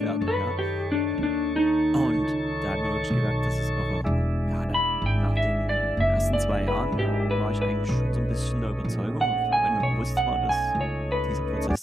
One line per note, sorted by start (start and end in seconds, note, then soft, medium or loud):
0.00 0.18 A2 medium
0.00 0.17 D#3 medium
0.00 0.16 A3 medium
0.00 0.24 D4 medium
0.00 0.17 C#5 medium
0.20 1.15 F#2 medium
0.20 4.01 D#3 medium
0.20 4.01 A4 medium
0.20 4.01 C#5 medium
0.28 0.56 B4 medium
0.59 0.87 G4 medium
0.92 1.20 D4 medium
1.18 2.11 D#2 medium
1.23 1.51 D4 medium
1.56 3.41 D#4 loud
2.14 3.07 C#2 medium
3.10 4.03 B1 medium
4.04 4.99 E1 medium
4.04 7.84 G#3 medium
4.04 7.84 D4 medium
4.04 7.84 E4 medium
4.74 5.03 B5 loud
5.02 5.94 G#1 medium
5.06 5.35 G5 medium
5.37 5.66 E5 loud
5.69 5.98 D5 medium
5.97 6.90 F#1 medium
5.97 6.30 E5 medium
6.33 6.62 D5 medium
6.68 6.95 B4 medium
6.92 7.85 G#1 medium
6.99 7.27 G4 medium
7.31 7.59 B4 medium
7.62 8.83 B4 medium
7.88 8.81 B1 medium
7.88 11.67 A3 medium
7.88 11.67 C#4 medium
7.88 11.67 D#4 medium
8.84 9.77 A#1 medium
9.21 9.49 F#5 loud
9.53 9.81 G#5 loud
9.80 10.73 B1 medium
9.80 10.12 C#5 medium
10.17 10.45 F#5 medium
10.49 10.77 G#5 medium
10.75 11.68 C#2 medium
10.81 11.09 C#5 medium
11.12 11.71 B4 loud
11.69 11.76 E2 medium
11.69 11.76 F#3 medium
11.69 11.76 G#3 soft
11.69 11.76 D4 medium